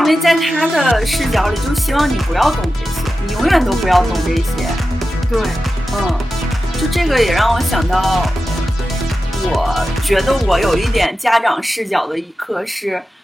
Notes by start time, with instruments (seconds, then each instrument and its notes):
Already playing: synth drone E3 D4
0.05 synth arpeggio sound E4, supersaw synth E4, reverse cymbal
0.16 synth arpeggio sound E3, supersaw synth E4
0.27 supersaw synth E4
0.37 synth arpeggio sound E4, supersaw synth E4
0.48 synth arpeggio sound E3, supersaw synth E4
0.59 supersaw synth E4
0.70 synth arpeggio sound E4, supersaw synth E4
0.81 synth arpeggio sound E3, supersaw synth E4
0.91 synth drone E3 B3, synth arpeggio sound E3, supersaw synth B4, kick, closed hi-hat, crash
1.02 analog synth bass E1, supersaw synth E4, closed hi-hat, high bongo
1.13 analog synth bass E1, synth arpeggio sound E4, supersaw synth E4, open hi-hat
1.24 analog synth bass E1, synth arpeggio sound E3, supersaw synth A4, clap, closed hi-hat
1.34 supersaw synth E4, kick, clap, closed hi-hat
1.45 analog synth bass E2, supersaw synth E4, synth arpeggio sound E4, closed hi-hat, high bongo
1.56 analog synth bass G#1, synth arpeggio sound E3, supersaw synth B4, open hi-hat
1.67 analog synth bass G#1, supersaw synth E4, closed hi-hat
1.78 synth arpeggio sound E4, supersaw synth E4, kick, closed hi-hat
1.88 analog synth bass E1, synth arpeggio sound E3, supersaw synth B4, closed hi-hat, high bongo
1.99 analog synth bass E1, supersaw synth E4, open hi-hat
2.10 analog synth bass E1, supersaw synth E4, synth arpeggio sound E4, closed hi-hat
2.21 synth arpeggio sound E3, supersaw synth D5, kick, clap, closed hi-hat, high bongo
2.32 analog synth bass E1, supersaw synth E4, closed hi-hat
2.42 analog synth bass E1, synth arpeggio sound E4, supersaw synth E4, open hi-hat
2.53 analog synth bass E1, synth arpeggio sound E3, supersaw synth B4, closed hi-hat
2.64 supersaw synth E4, kick, closed hi-hat, high bongo
2.75 analog synth bass E1, supersaw synth E4, synth arpeggio sound E4, closed hi-hat
2.85 analog synth bass E1, synth arpeggio sound E3, supersaw synth B4, open hi-hat
2.96 analog synth bass E1, supersaw synth E4, clap, closed hi-hat
3.07 supersaw synth E4, synth arpeggio sound E4, kick, clap, closed hi-hat, high bongo
3.18 analog synth bass E1, synth arpeggio sound E3, supersaw synth G#4, closed hi-hat
3.29 analog synth bass E1, supersaw synth E4, open hi-hat
3.39 analog synth bass E1, synth arpeggio sound E4, supersaw synth F4, closed hi-hat, high bongo
3.50 synth arpeggio sound E3, supersaw synth E4, kick, closed hi-hat
3.61 analog synth bass E1, supersaw synth A4, closed hi-hat
3.72 analog synth bass E1, synth arpeggio sound E4, supersaw synth E4, open hi-hat
3.83 analog synth bass F1, synth arpeggio sound E3, supersaw synth B4, closed hi-hat, high bongo
3.93 supersaw synth E4, kick, clap, closed hi-hat
4.04 analog synth bass G#1, synth arpeggio sound E4, supersaw synth B4, closed hi-hat
4.15 analog synth bass G#1, synth arpeggio sound E3, supersaw synth E4, open hi-hat
4.26 analog synth bass G#1, supersaw synth E4, high bongo
4.37 synth arpeggio sound E4, supersaw synth A4, kick, closed hi-hat
4.47 analog synth bass E1, synth arpeggio sound E3, supersaw synth B3, closed hi-hat
4.58 analog synth bass E1, supersaw synth B3, open hi-hat, high bongo
4.69 analog synth bass E1, synth arpeggio sound E4, supersaw synth G#4, clap, closed hi-hat
4.80 synth arpeggio sound E3, supersaw synth B3, kick, clap, closed hi-hat
4.91 analog synth bass E2, supersaw synth B3, closed hi-hat
5.01 analog synth bass G#1, synth arpeggio sound E4, supersaw synth A4, open hi-hat, high bongo
5.12 analog synth bass G#1, synth arpeggio sound E3, supersaw synth B3, closed hi-hat
5.23 supersaw synth B3, kick, closed hi-hat
5.34 analog synth bass E1, synth arpeggio sound E4, supersaw synth A4, closed hi-hat
5.44 analog synth bass E1, synth arpeggio sound E3, supersaw synth B3, open hi-hat, high bongo
5.55 analog synth bass E1, supersaw synth B3, closed hi-hat
5.66 synth arpeggio sound E4, supersaw synth B4, kick, clap, closed hi-hat
5.77 analog synth bass E1, synth arpeggio sound E3, supersaw synth B3, closed hi-hat, high bongo
5.88 analog synth bass E1, supersaw synth B3, open hi-hat
5.98 analog synth bass E1, synth arpeggio sound E4, supersaw synth B4, closed hi-hat
6.09 synth arpeggio sound E3, supersaw synth B3, kick, closed hi-hat
6.20 analog synth bass E1, supersaw synth B3, closed hi-hat, high bongo
6.31 analog synth bass E1, synth arpeggio sound E4, supersaw synth A4, open hi-hat
6.42 analog synth bass E1, synth arpeggio sound E3, supersaw synth B3, clap
6.52 supersaw synth B3, kick, clap, closed hi-hat
6.63 analog synth bass E1, synth arpeggio sound E4, supersaw synth F4, closed hi-hat, high bongo
6.74 analog synth bass E1, synth arpeggio sound E3, supersaw synth B3, open hi-hat
6.85 analog synth bass E1, supersaw synth E4, closed hi-hat
6.96 supersaw synth B3, synth arpeggio sound E4, kick, closed hi-hat, high bongo
7.06 analog synth bass E1, synth arpeggio sound E3, supersaw synth G#4, closed hi-hat
7.17 analog synth bass E1, supersaw synth B3, open hi-hat
7.28 analog synth bass E1, synth arpeggio sound E4, supersaw synth F4, closed hi-hat
7.39 synth arpeggio sound E3, supersaw synth B3, kick, clap, closed hi-hat, high bongo
7.50 analog synth bass E2, supersaw synth E4, closed hi-hat
7.60 analog synth bass E2, supersaw synth B3, synth arpeggio sound E4, open hi-hat
7.71 analog synth bass E1, synth arpeggio sound E3, supersaw synth B3, closed hi-hat
7.82 synth arpeggio sound E3, synth drone E4, supersaw synth B4, kick, closed hi-hat
7.93 analog synth bass E1, synth arpeggio sound B3, supersaw synth E4, closed hi-hat, high bongo
8.03 analog synth bass E1, synth arpeggio sound E4, supersaw synth E4, open hi-hat
8.14 analog synth bass E1, synth arpeggio sound E3, supersaw synth A4, clap, closed hi-hat
8.25 synth arpeggio sound B3, supersaw synth E4, kick, clap, closed hi-hat
8.36 analog synth bass E2, synth arpeggio sound E4, supersaw synth E4, closed hi-hat, high bongo
8.47 analog synth bass G#1, synth arpeggio sound E3, supersaw synth B4, open hi-hat
8.57 analog synth bass G#1, synth arpeggio sound B3, supersaw synth E4, closed hi-hat
8.68 synth arpeggio sound E4, supersaw synth E4, kick, closed hi-hat
8.79 analog synth bass E1, synth arpeggio sound E3, supersaw synth B4, closed hi-hat, high bongo
8.90 analog synth bass E1, synth arpeggio sound B3, supersaw synth E4, open hi-hat
9.01 analog synth bass E1, synth arpeggio sound E4, supersaw synth E4, closed hi-hat
9.11 synth arpeggio sound E3, supersaw synth D5, kick, clap, closed hi-hat, high bongo
9.22 analog synth bass E1, synth arpeggio sound B3, supersaw synth E4, closed hi-hat
9.33 analog synth bass E1, synth arpeggio sound E4, supersaw synth E4, open hi-hat
9.44 analog synth bass E1, synth arpeggio sound E3, supersaw synth B4, closed hi-hat
9.55 synth arpeggio sound B3, supersaw synth E4, kick, closed hi-hat, high bongo
9.65 analog synth bass E1, supersaw synth E4, synth arpeggio sound E4, closed hi-hat
9.76 analog synth bass E1, synth arpeggio sound E3, supersaw synth B4, open hi-hat
9.87 analog synth bass E1, synth arpeggio sound B3, supersaw synth E4, clap, closed hi-hat
9.98 synth arpeggio sound E4, supersaw synth E4, kick, clap, closed hi-hat, high bongo
10.09 analog synth bass E1, synth arpeggio sound E3, supersaw synth G#4, closed hi-hat
10.19 analog synth bass E1, synth arpeggio sound B3, supersaw synth E4, open hi-hat
10.30 analog synth bass E1, synth arpeggio sound E4, supersaw synth F4, closed hi-hat, high bongo
10.41 synth arpeggio sound E3, supersaw synth E4, kick, closed hi-hat
10.52 analog synth bass E1, synth arpeggio sound B3, supersaw synth A4, closed hi-hat
10.63 analog synth bass E1, synth arpeggio sound E4, supersaw synth E4, open hi-hat
10.73 analog synth bass F1, synth arpeggio sound E3, supersaw synth B4, high bongo
10.84 synth arpeggio sound B3, supersaw synth E4, kick, clap, closed hi-hat
10.95 analog synth bass G#1, synth arpeggio sound E4, supersaw synth B4, closed hi-hat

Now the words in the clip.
因为在他的视角里，就希望你不要懂这些，你永远都不要懂这些。对，嗯，就这个也让我想到，呃，我觉得我有一点家长视角的一刻，是